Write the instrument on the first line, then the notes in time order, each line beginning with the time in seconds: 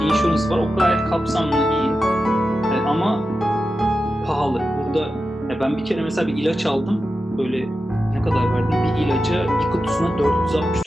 grand piano
Already playing: C#2 G#2 G#3 C#4 B4 C#5 B5 C#6
0.10 D2 D5 D6
0.33 A2
0.57 F#3
0.80 A3 E5 E6
1.06 E4
1.29 A3
1.52 E4 A4 A5
1.79 A3
2.02 F#3 C#5 C#6
2.25 A2 B4 B5
2.51 F#3
2.63 A4 A5
2.78 A2
3.03 F#3
3.30 A2
3.41 G#4 G#5
3.55 F#3
3.79 D2 G#4 G#5
4.05 A2
4.32 F#3
4.59 A3 F#4 F#5
4.87 C#4
5.15 A3
5.42 C#4
5.68 A3
5.94 F#3
6.20 A2
6.47 F#3
6.75 A2
7.02 F#3
7.31 A2
7.61 F#3
7.89 A1
8.17 E2
8.31 B4 B5
8.45 F#3
8.72 A3 F#4 F#5
9.00 C#4
9.10 A4 A5
9.25 A3
9.48 C#4 B4 B5
9.74 A3
9.87 C#5 C#6
9.99 F#3
10.24 E2 B4 B5
10.50 F#3
10.62 A4 A5
10.75 E2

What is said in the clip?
insurance var. O gayet kapsamlı, iyi. E, ama pahalı. Burada ya ben bir kere mesela bir ilaç aldım. Böyle ne kadar verdim? Bir ilaca bir kutusuna 460